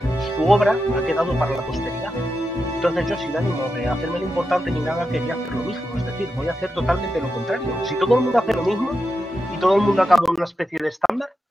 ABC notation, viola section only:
X:1
M:4/4
L:1/8
Q:1/4=71
K:Amix
V:1 name="Viola section"
G4 E4 | D2 C B,4 z | G4 E3 C |]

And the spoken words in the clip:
su obra ha quedado para la posteridad. Entonces yo, sin ánimo de hacerme lo importante ni nada, quería hacer lo mismo. Es decir, voy a hacer totalmente lo contrario. Si todo el mundo hace lo mismo y todo el mundo acaba en una especie de estándar,